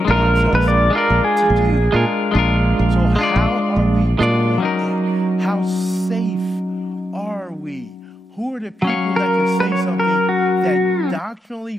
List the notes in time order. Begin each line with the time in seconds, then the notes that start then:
0.05 A#1 G#3 D4
0.10 F4 A#4
0.53 A#1 B4
0.68 D5
0.90 G#3 D4
0.95 F4 A#4 D5
1.10 A#1
1.24 G#4
1.50 A#1
1.92 A#2 G#3 D4 F4 A#4
2.31 A#1 G#3 D4
2.36 F4 A#4
2.79 A#1
3.16 G#3 D4
3.21 F4 D5
3.36 A#1
3.76 A#1
4.19 A#2 G#3 D4 F4 D5
4.58 F#3 C#4
4.62 D#4 A#4
8.82 F#3 C#4
8.87 C#5 F5
9.16 A#4
9.60 B4
9.72 C#5
9.99 A#4
10.29 F#4